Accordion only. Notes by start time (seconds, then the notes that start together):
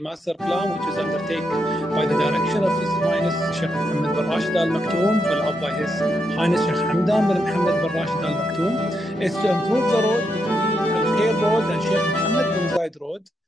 0.40 G4
0.78 B4
0.95 D5
1.16 C#5
1.34 B4
1.50 A4
1.81 G4
1.89 A4
2.09 B4
2.47 A4
2.64 B4
3.01 D5
3.19 E5
3.40 D5
3.57 C#5
3.67 C#5
3.73 B4
4.04 A4
4.11 B4
4.30 C#5
4.69 B4
4.86 E5
5.24 D5
5.42 E5
5.56 E5
5.68 E5
5.81 C#5
5.99 D5
6.18 D5
6.37 B4
6.53 A4
7.11 G4
7.49 B4
7.66 D5
7.87 C#5
8.05 B4
8.22 E5
9.34 G4
9.73 B4
9.91 D5
10.11 C#5
10.30 B4
10.48 A4
10.76 G4
10.85 A4
11.03 B4
11.42 A4
11.59 B4
11.72 B4
11.85 B4
11.95 D5
12.14 E5
12.33 D5
12.53 C#5
12.71 B4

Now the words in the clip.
master plan, which is undertaken by the direction of His Highness Sheikh Mohammed bin Rashid Al Maktoum, followed by His Highness Sheikh Hamdan bin Mohammed bin Rashid Al Maktoum. It's to improve the road between Al Khail Road and Sheikh Mohammed bin Zayed Road.